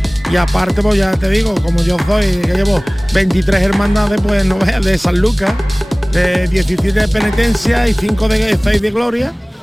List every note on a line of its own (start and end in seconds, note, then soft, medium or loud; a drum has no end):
0.04 0.16 G1 loud
0.04 kick medium
0.04 open hi-hat loud
0.16 closed hi-hat medium
0.26 kick loud
0.26 clap loud
0.26 closed hi-hat medium
0.37 0.47 G1 medium
0.37 closed hi-hat medium
0.48 0.59 G1 loud
0.48 open hi-hat loud
0.59 closed hi-hat medium
0.70 kick loud
0.70 closed hi-hat medium
0.81 0.91 G1 medium
0.81 closed hi-hat medium
0.91 1.03 G1 loud
0.91 open hi-hat loud
1.03 closed hi-hat medium
1.13 kick loud
1.13 closed hi-hat medium
1.24 1.34 G1 medium
1.24 closed hi-hat medium
1.35 1.46 G1 loud
1.35 open hi-hat loud
1.41 closed hi-hat medium
1.46 closed hi-hat medium
1.56 kick loud
1.56 closed hi-hat medium
1.68 1.78 G1 medium
1.68 closed hi-hat medium
1.78 1.89 G1 medium
1.78 open hi-hat loud
1.90 closed hi-hat medium
2.00 kick loud
2.00 clap loud
2.00 closed hi-hat medium
2.11 2.21 G1 medium
2.11 closed hi-hat medium
2.22 2.33 G1 loud
2.22 open hi-hat loud
2.33 closed hi-hat soft
2.44 kick loud
2.44 closed hi-hat medium
2.55 2.65 G1 medium
2.55 cross-stick medium
2.55 closed hi-hat soft
2.65 2.76 G1 loud
2.65 open hi-hat loud
2.77 cross-stick medium
2.77 closed hi-hat medium
2.87 kick loud
2.87 cross-stick loud
2.87 closed hi-hat medium
2.98 3.08 G1 medium
2.98 closed hi-hat soft
3.09 3.20 G1 loud
3.09 open hi-hat loud
3.14 closed hi-hat medium
3.20 closed hi-hat soft
3.31 kick loud
3.31 closed hi-hat medium
3.42 3.52 G1 medium
3.42 closed hi-hat medium
3.52 3.63 G1 loud
3.52 kick medium
3.52 open hi-hat loud
3.64 closed hi-hat medium
3.74 kick loud
3.74 clap loud
3.74 closed hi-hat medium
3.85 3.95 G1 medium
3.85 cross-stick loud
3.85 closed hi-hat soft
3.96 4.07 G1 loud
3.96 open hi-hat loud
4.07 cross-stick medium
4.07 closed hi-hat soft
4.17 kick loud
4.17 closed hi-hat medium
4.29 4.39 G1 medium
4.29 cross-stick medium
4.29 closed hi-hat medium
4.39 4.50 G1 loud
4.39 open hi-hat loud
4.50 cross-stick medium
4.50 closed hi-hat medium
4.61 kick loud
4.61 cross-stick medium
4.61 closed hi-hat medium
4.72 4.82 G1 medium
4.72 closed hi-hat medium
4.83 4.94 G1 loud
4.83 open hi-hat loud
4.88 closed hi-hat medium
4.94 closed hi-hat medium
5.04 kick loud
5.04 closed hi-hat medium
5.16 5.26 G1 medium
5.16 closed hi-hat medium
5.26 5.37 G1 loud
5.26 open hi-hat loud
5.38 closed hi-hat medium
5.48 kick loud
5.48 clap loud
5.48 closed hi-hat medium
5.59 5.69 G1 medium
5.59 cross-stick medium
5.59 closed hi-hat soft
5.70 5.81 G1 loud
5.70 open hi-hat loud
5.81 cross-stick medium
5.81 closed hi-hat medium
5.91 kick loud
5.91 closed hi-hat medium
6.03 6.13 G1 medium
6.03 cross-stick medium
6.03 closed hi-hat medium
6.13 6.24 G1 loud
6.13 open hi-hat medium
6.24 cross-stick medium
6.24 closed hi-hat medium
6.35 kick loud
6.35 cross-stick medium
6.35 closed hi-hat medium
6.46 6.56 G1 medium
6.46 closed hi-hat medium
6.56 6.68 G1 loud
6.56 open hi-hat loud
6.62 closed hi-hat medium
6.68 closed hi-hat medium
6.78 kick loud
6.78 closed hi-hat medium
6.90 6.99 G1 medium
6.90 closed hi-hat medium
7.00 7.11 G1 loud
7.00 kick medium
7.00 open hi-hat loud
7.11 closed hi-hat medium
7.22 kick loud
7.22 clap loud
7.22 closed hi-hat medium
7.33 7.43 G1 medium
7.33 cross-stick medium
7.33 closed hi-hat soft
7.43 7.55 G1 loud
7.43 open hi-hat loud
7.55 cross-stick medium
7.55 closed hi-hat medium
7.65 kick loud
7.65 closed hi-hat medium
7.77 7.87 G1 medium
7.77 cross-stick medium
7.77 closed hi-hat medium
7.87 7.98 G1 loud
7.87 open hi-hat loud
7.98 cross-stick medium
7.98 closed hi-hat medium
8.09 kick loud
8.09 cross-stick medium
8.09 closed hi-hat medium
8.20 8.30 G1 medium
8.20 closed hi-hat medium
8.31 8.42 G1 loud
8.31 open hi-hat loud
8.36 closed hi-hat medium
8.42 closed hi-hat medium
8.52 kick loud
8.52 closed hi-hat medium
8.64 8.73 G1 medium
8.64 closed hi-hat medium
8.74 8.80 G1 loud
8.74 kick medium
8.74 open hi-hat loud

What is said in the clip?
y aparte, pues ya te digo, como yo soy, que llevo 23 hermandades, pues de San Lucas, de 17 de penitencia y 5 de 6 de gloria